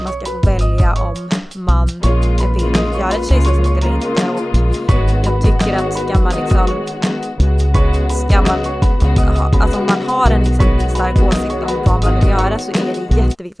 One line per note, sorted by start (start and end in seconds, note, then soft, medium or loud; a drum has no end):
0.00 0.40 B1 loud
0.07 0.23 C#5 medium
0.07 0.22 C#6 medium
0.07 closed hi-hat soft
0.07 shaker medium
0.25 0.58 B4 medium
0.25 0.57 B5 medium
0.25 closed hi-hat medium
0.25 shaker medium
0.43 1.11 G#1 loud
0.43 kick medium
0.43 closed hi-hat medium
0.43 shaker medium
0.59 0.77 D#5 medium
0.59 0.76 D#6 medium
0.59 closed hi-hat medium
0.59 shaker medium
0.78 0.94 D#5 medium
0.78 0.93 D#6 medium
0.78 kick loud
0.78 closed hi-hat soft
0.78 shaker soft
0.96 1.28 C#5 medium
0.96 1.28 C#6 medium
0.96 closed hi-hat medium
1.16 closed hi-hat medium
1.16 shaker soft
1.31 snare loud
1.31 clap medium
1.31 closed hi-hat medium
1.31 shaker medium
1.51 closed hi-hat soft
1.51 shaker medium
1.68 1.85 B1 loud
1.68 closed hi-hat medium
1.87 closed hi-hat medium
1.87 shaker medium
2.02 3.26 A#1 loud
2.02 2.53 C#3 medium
2.02 2.53 G#3 medium
2.02 2.54 A#3 medium
2.02 2.54 F4 loud
2.02 2.36 C#5 medium
2.02 2.35 C#6 loud
2.02 closed hi-hat medium
2.02 shaker medium
2.22 closed hi-hat soft
2.22 shaker medium
2.38 2.72 B4 medium
2.38 2.72 B5 medium
2.38 closed hi-hat medium
2.38 shaker medium
2.56 3.22 C#3 loud
2.56 3.23 G#3 medium
2.56 3.23 A#3 loud
2.56 3.24 F4 loud
2.56 closed hi-hat medium
2.56 shaker medium
2.75 2.93 D#5 medium
2.75 2.93 D#6 medium
2.75 snare loud
2.75 clap medium
2.75 closed hi-hat loud
2.75 shaker medium
2.93 3.09 C#5 medium
2.93 3.09 C#6 medium
2.93 shaker medium
3.11 3.44 B4 medium
3.11 3.43 B5 medium
3.11 closed hi-hat medium
3.11 shaker medium
3.28 3.97 C#2 medium
3.28 3.77 C#3 loud
3.28 3.78 G#3 medium
3.28 3.78 A#3 loud
3.28 3.79 F4 loud
3.28 closed hi-hat medium
3.28 shaker medium
3.45 3.64 C#5 medium
3.45 3.63 C#6 medium
3.45 closed hi-hat medium
3.45 shaker medium
3.64 3.81 C#5 medium
3.64 3.80 C#6 medium
3.64 closed hi-hat soft
3.64 shaker medium
3.81 4.81 C#3 loud
3.81 4.81 G#3 loud
3.81 4.82 A#3 loud
3.81 4.82 F4 loud
3.81 4.85 A#4 medium
3.81 4.85 A#5 medium
3.81 closed hi-hat medium
4.01 closed hi-hat medium
4.01 shaker soft
4.17 snare loud
4.17 clap medium
4.17 closed hi-hat medium
4.17 shaker medium
4.37 shaker medium
4.54 4.71 A#1 medium
4.54 closed hi-hat medium
4.73 closed hi-hat medium
4.73 shaker medium
4.88 6.15 G#1 loud
4.88 5.39 D#3 loud
4.88 5.39 G#3 medium
4.88 5.12 G#3 medium
4.88 5.40 B3 loud
4.88 5.12 F#4 medium
4.88 5.40 F#4 loud
4.88 5.12 B4 loud
4.88 5.21 C#5 medium
4.88 5.21 C#6 loud
4.88 kick loud
4.88 closed hi-hat medium
4.88 shaker medium
5.08 closed hi-hat soft
5.08 shaker medium
5.24 5.58 B4 medium
5.24 5.58 B5 medium
5.24 closed hi-hat medium
5.24 shaker soft
5.42 5.58 D#3 medium
5.42 5.59 G#3 medium
5.42 5.60 B3 medium
5.42 5.61 F#4 loud
5.42 kick loud
5.42 closed hi-hat medium
5.42 shaker medium
5.59 6.26 D#3 loud
5.59 6.26 G#3 medium
5.59 6.27 B3 medium
5.59 6.27 F#4 loud
5.59 5.78 D#5 medium
5.59 5.77 D#6 medium
5.59 snare loud
5.59 clap loud
5.59 closed hi-hat loud
5.59 shaker medium
5.78 5.95 C#5 medium
5.78 5.94 C#6 medium
5.78 closed hi-hat soft
5.78 shaker medium
5.95 6.28 B4 medium
5.95 6.28 B5 medium
5.95 closed hi-hat medium
5.95 shaker medium
6.15 6.83 B1 medium
6.15 kick medium
6.15 closed hi-hat medium
6.15 shaker soft
6.30 6.97 D#3 loud
6.30 6.98 G#3 loud
6.30 6.98 B3 loud
6.30 6.99 F#4 loud
6.30 6.50 D#5 medium
6.30 6.49 D#6 medium
6.30 closed hi-hat medium
6.30 shaker medium
6.50 6.66 D#5 medium
6.50 6.65 D#6 medium
6.50 kick loud
6.50 closed hi-hat soft
6.50 shaker soft
6.67 7.00 C#5 medium
6.67 7.00 C#6 medium
6.67 closed hi-hat medium
6.87 closed hi-hat medium
6.87 shaker soft
7.02 7.36 D#3 medium
7.02 7.36 G#3 medium
7.02 7.37 B3 medium
7.02 7.37 F#4 loud
7.02 snare loud
7.02 clap medium
7.02 closed hi-hat medium
7.02 shaker medium
7.23 closed hi-hat soft
7.23 shaker medium
7.38 8.97 C#2 loud
7.38 7.71 C#3 medium
7.38 7.72 G#3 medium
7.38 7.72 B3 medium
7.38 7.73 F#4 medium
7.38 closed hi-hat medium
7.59 closed hi-hat medium
7.59 shaker medium
7.72 8.24 C#3 loud
7.72 8.24 G#3 medium
7.72 7.97 G#3 loud
7.72 8.25 B3 medium
7.72 7.97 F#4 loud
7.72 8.25 F#4 loud
7.72 7.97 B4 loud
7.72 8.07 C#5 medium
7.72 8.07 C#6 loud
7.72 kick loud
7.72 closed hi-hat medium
7.72 shaker medium
7.94 closed hi-hat soft
7.94 shaker medium
8.10 8.43 B4 medium
8.10 8.42 B5 medium
8.10 closed hi-hat medium
8.10 shaker soft
8.29 8.94 C#3 loud
8.29 8.95 G#3 loud
8.29 8.95 B3 loud
8.29 8.96 F#4 loud
8.29 kick loud
8.29 closed hi-hat medium
8.29 shaker medium
8.44 8.63 D#5 medium
8.44 8.63 D#6 medium
8.44 snare loud
8.44 clap loud
8.44 closed hi-hat loud
8.44 shaker medium
8.64 8.81 C#5 medium
8.64 8.80 C#6 medium
8.64 closed hi-hat soft
8.64 shaker medium
8.82 9.14 B4 medium
8.82 9.14 B5 medium
8.82 kick loud
8.82 snare soft
8.82 closed hi-hat medium
8.82 shaker medium
8.99 9.69 C#2 loud
8.99 9.48 C#3 loud
8.99 9.49 G#3 medium
8.99 9.49 B3 loud
8.99 9.50 F#4 loud
8.99 closed hi-hat medium
8.99 shaker medium
9.16 9.34 D#5 medium
9.16 9.33 D#6 medium
9.16 kick medium
9.16 closed hi-hat medium
9.16 shaker medium
9.35 9.51 D#5 medium
9.35 9.50 D#6 medium
9.35 closed hi-hat soft
9.35 shaker medium
9.50 10.23 C#3 loud
9.50 10.23 G#3 loud
9.50 10.24 B3 loud
9.50 10.25 F#4 loud
9.50 10.57 B5 medium
9.50 kick loud
9.50 closed hi-hat medium
9.55 10.57 B4 medium
9.73 closed hi-hat medium
9.73 shaker soft
9.89 snare loud
9.89 clap medium
9.89 closed hi-hat medium
9.89 shaker medium
10.08 closed hi-hat soft
10.08 shaker medium
10.23 11.83 B1 loud
10.23 10.56 D#3 loud
10.23 10.57 G#3 medium
10.23 10.58 B3 medium
10.23 10.58 F#4 loud
10.23 closed hi-hat medium
10.44 closed hi-hat medium
10.44 shaker medium
10.58 11.09 D#3 medium
10.58 11.10 G#3 medium
10.58 10.83 G#3 loud
10.58 11.10 B3 medium
10.58 10.83 F#4 loud
10.58 11.11 F#4 loud
10.58 10.83 B4 loud
10.58 10.93 C#5 medium
10.58 10.92 C#6 loud
10.58 kick loud
10.58 closed hi-hat medium
10.58 shaker medium
10.79 closed hi-hat soft
10.79 shaker medium
10.95 11.28 B4 medium
10.95 11.28 B5 medium
10.95 closed hi-hat medium
10.95 shaker medium
11.15 11.30 D#3 loud
11.15 11.31 G#3 medium
11.15 11.32 B3 loud
11.15 11.33 F#4 loud
11.15 kick loud
11.15 closed hi-hat medium
11.15 shaker medium
11.31 11.98 D#3 loud
11.31 11.98 G#3 loud
11.31 11.99 B3 loud
11.31 11.99 F#4 loud
11.31 11.50 D#5 medium
11.31 11.49 D#6 medium
11.31 snare loud
11.31 clap medium
11.31 closed hi-hat loud
11.31 shaker medium
11.50 11.65 C#5 medium
11.50 11.65 C#6 medium
11.50 closed hi-hat soft
11.50 shaker medium
11.68 12.01 B4 medium
11.68 12.00 B5 medium
11.68 closed hi-hat medium
11.68 shaker medium
11.86 12.54 G#1 loud
11.86 kick medium
11.86 closed hi-hat medium
11.86 shaker medium
12.01 12.68 D#3 loud
12.01 12.69 G#3 medium
12.01 12.69 B3 loud
12.01 12.70 F#4 loud
12.01 12.20 D#5 medium
12.01 12.19 D#6 medium
12.01 closed hi-hat medium
12.01 shaker medium
12.21 12.37 D#5 medium
12.21 12.36 D#6 medium
12.21 kick loud
12.21 closed hi-hat soft
12.21 shaker medium
12.38 12.71 C#5 medium
12.38 12.71 C#6 medium
12.38 closed hi-hat medium
12.58 closed hi-hat medium
12.58 shaker soft
12.73 13.06 D#3 medium
12.73 13.07 G#3 medium
12.73 13.08 B3 medium
12.73 13.08 F#4 medium
12.73 snare loud
12.73 clap medium
12.73 closed hi-hat medium
12.73 shaker medium
12.94 closed hi-hat soft
12.94 shaker medium
13.07 13.28 B1 loud
13.07 13.36 D#3 medium
13.07 13.36 G#3 medium
13.07 13.36 B3 medium
13.07 13.36 F#4 medium
13.11 closed hi-hat medium
13.30 closed hi-hat medium
13.30 shaker medium